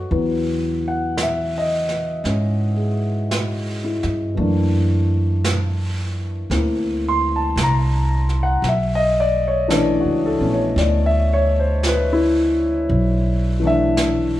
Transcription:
0.00 0.10 A3 soft
0.00 0.12 C#4 soft
0.00 0.11 D#4 soft
0.00 0.22 F#4 medium
0.00 0.13 A4 soft
0.00 0.12 B4 soft
0.00 0.12 C#5 soft
0.00 0.12 D#5 soft
0.00 0.13 F#5 soft
0.11 2.20 E2 medium
0.11 4.33 E3 soft
0.11 4.37 F#3 soft
0.11 4.38 B3 soft
0.11 brush sweep soft
0.88 1.19 F#5 medium
1.17 brush sweep soft
1.17 snare medium
1.17 hi-hat pedal soft
1.23 1.55 E5 medium
1.58 3.18 D#5 medium
1.89 snare soft
2.24 4.00 G#2 medium
2.24 4.38 C#4 soft
2.24 brush sweep soft
2.24 snare soft
2.76 3.53 G#4 soft
3.29 4.16 F#4 soft
3.29 brush sweep soft
3.29 snare soft
3.29 hi-hat pedal medium
3.84 4.60 E4 soft
4.03 4.35 G2 medium
4.03 snare soft
4.35 6.46 F#2 medium
4.35 8.62 E3 soft
4.35 8.63 A3 soft
4.35 6.49 A#3 soft
4.35 brush sweep soft
4.40 8.64 D4 medium
5.44 brush sweep soft
5.44 snare medium
5.44 hi-hat pedal medium
6.50 7.53 D2 medium
6.50 8.63 A#3 soft
6.50 8.64 C4 soft
6.50 8.65 E4 soft
6.50 brush sweep soft
6.50 snare soft
7.09 7.32 C6 medium
7.36 7.54 A5 medium
7.56 8.59 C2 medium
7.56 brush sweep soft
7.56 snare medium
7.56 hi-hat pedal medium
7.63 8.46 A#5 medium
8.29 snare soft
8.43 8.61 F#5 medium
8.62 10.01 B1 medium
8.62 brush sweep soft
8.62 snare soft
8.69 9.01 E5 medium
8.95 9.33 D#5 loud
9.20 9.44 D5 medium
9.48 9.66 C#5 medium
9.68 12.89 E3 medium
9.68 10.37 A3 medium
9.68 10.40 C#4 soft
9.68 12.89 D4 medium
9.68 brush sweep soft
9.68 snare medium
9.68 hi-hat pedal medium
9.72 10.07 D5 medium
10.00 10.39 F#4 medium
10.05 10.38 C#2 medium
10.26 10.50 A4 medium
10.38 10.74 A#1 medium
10.38 12.88 A3 soft
10.38 12.89 B3 soft
10.38 12.90 C#4 medium
10.53 10.72 C#5 medium
10.76 12.85 D2 medium
10.76 11.13 D5 medium
10.76 brush sweep soft
10.76 snare soft
11.06 11.45 E5 medium
11.33 11.57 C#5 medium
11.59 11.79 C5 medium
11.83 brush sweep soft
11.83 snare soft
11.83 hi-hat pedal medium
11.89 12.21 B4 medium
12.13 12.37 E4 medium
12.89 14.39 B1 medium
12.89 brush sweep soft
13.60 14.39 E3 medium
13.60 14.39 A3 soft
13.65 14.39 D4 medium
13.65 14.39 E5 medium
13.97 brush sweep soft
13.97 snare medium
13.97 hi-hat pedal medium

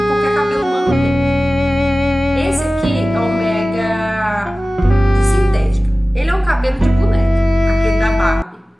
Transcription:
0.00 0.53 A1 medium
0.00 0.85 F#3 soft
0.00 0.87 B3 soft
0.00 0.89 C#4 medium
0.00 0.65 G#4 medium
0.57 muted upright bass stroke soft
0.63 0.94 F#4 medium
0.87 2.80 E1 medium
0.87 2.82 F#3 soft
0.87 2.82 B3 soft
0.87 2.84 C#4 soft
0.92 2.60 C#4 medium
2.58 2.87 D#4 medium
2.83 4.77 G#1 medium
2.83 4.78 F#3 soft
2.83 4.81 B3 soft
2.83 4.82 D4 soft
2.90 4.12 E4 medium
4.45 4.58 F4 medium
4.57 4.92 F#4 medium
4.78 6.75 G1 medium
4.78 6.77 F3 soft
4.85 6.80 B3 soft
4.90 6.82 C#4 soft
4.90 5.85 G4 medium
6.79 8.41 F#1 medium
6.79 8.42 F#3 soft
6.79 8.42 B3 soft
6.79 8.42 E4 medium
6.84 8.42 E4 medium

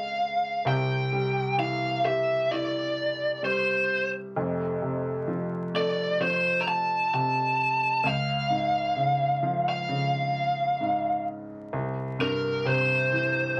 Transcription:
0.00 0.62 C#2 medium
0.00 0.62 C#3 medium
0.00 0.63 G#3 medium
0.00 0.62 F4 medium
0.00 0.15 G#4 medium
0.00 0.67 F5 loud
0.65 4.31 C2 medium
0.65 4.31 C3 medium
0.65 1.55 G5 loud
1.13 2.93 G3 medium
1.58 3.39 E3 medium
1.58 2.05 F5 loud
2.04 3.85 G4 medium
2.04 2.53 E5 loud
2.51 4.32 E4 medium
2.51 3.44 D5 medium
3.43 4.32 G3 medium
3.43 4.09 C5 medium
4.36 8.01 F1 medium
4.36 8.01 F2 medium
4.82 6.62 C3 medium
5.28 6.19 F3 medium
5.74 7.54 A3 medium
5.74 6.18 D5 medium
6.20 8.01 F3 medium
6.20 6.61 C5 medium
6.61 6.67 A#5 medium
6.68 7.13 A5 loud
7.13 8.02 C3 medium
7.13 8.08 A5 loud
8.04 11.69 C#2 medium
8.04 9.67 F5 loud
8.50 10.31 G#2 medium
8.96 9.87 C#3 soft
9.43 11.23 F3 medium
9.69 11.25 F5 medium
9.89 11.70 C#3 medium
10.81 11.71 G#2 medium
11.73 13.60 C2 medium
12.19 13.60 G2 medium
12.19 12.68 A#4 medium
12.65 13.56 C3 medium
12.65 13.60 C5 medium
13.12 13.60 E3 medium

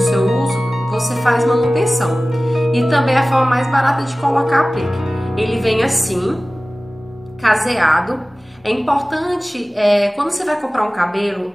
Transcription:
0.00 1.62 B2 medium
0.00 1.64 F#3 soft
0.00 0.87 B3 soft
0.00 1.37 D#4 soft
0.00 1.64 F#4 medium
0.00 1.15 A#4 soft
0.00 1.64 C#5 soft
0.00 1.65 F#5 soft
0.00 0.48 C#6 medium
0.07 0.92 D#5 medium
0.28 0.71 A#5 soft
0.49 1.64 C#6 medium
0.72 3.05 A#5 soft
0.93 2.54 D#5 soft
1.16 2.30 A#4 medium
1.38 4.98 D#4 soft
1.63 4.79 B2 medium
1.85 4.92 B3 soft
2.08 4.45 E4 soft
2.32 4.16 A#4 soft
2.55 6.45 D#5 soft
2.81 3.86 E5 soft
3.07 3.58 A#5 soft
3.32 7.22 D#6 medium
3.59 4.77 A#5 soft
3.87 4.77 E5 soft
4.17 4.78 A#4 soft
4.47 4.78 E4 soft
4.73 9.27 B1 soft
4.80 9.30 F#2 soft
4.86 9.33 F#3 soft
4.93 9.36 B3 soft
4.99 9.40 D#4 soft
5.06 9.43 F#4 soft

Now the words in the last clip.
seu uso, você faz manutenção. E também a forma mais barata de colocar aplique. Ele vem assim, caseado. É importante, é, quando você vai comprar um cabelo,